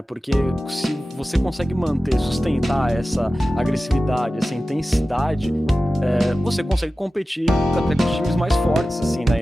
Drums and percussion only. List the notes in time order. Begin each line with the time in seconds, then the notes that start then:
0.32 kick, closed hi-hat
0.58 closed hi-hat
0.84 snare, closed hi-hat
1.11 closed hi-hat
1.35 kick, closed hi-hat
1.61 closed hi-hat
1.86 closed hi-hat
2.11 kick, closed hi-hat
2.37 closed hi-hat
2.63 snare, closed hi-hat
2.89 closed hi-hat
3.14 closed hi-hat
3.40 kick, snare, closed hi-hat
3.66 closed hi-hat
3.91 kick, closed hi-hat
4.17 closed hi-hat
4.42 snare, closed hi-hat
4.68 closed hi-hat
4.92 kick, snare, closed hi-hat
5.19 closed hi-hat
5.44 closed hi-hat
5.69 kick, closed hi-hat
5.95 closed hi-hat
6.20 snare, closed hi-hat
6.46 closed hi-hat
6.71 kick, crash
7.48 kick, crash, high conga, low conga
7.73 closed hi-hat
7.87 low conga
7.99 snare, closed hi-hat
8.12 high conga, low conga
8.24 snare, closed hi-hat, low conga
8.38 low conga
8.50 kick, snare, closed hi-hat
8.76 snare, closed hi-hat, high conga, low conga
8.89 low conga
9.02 closed hi-hat
9.27 kick, closed hi-hat, high conga, low conga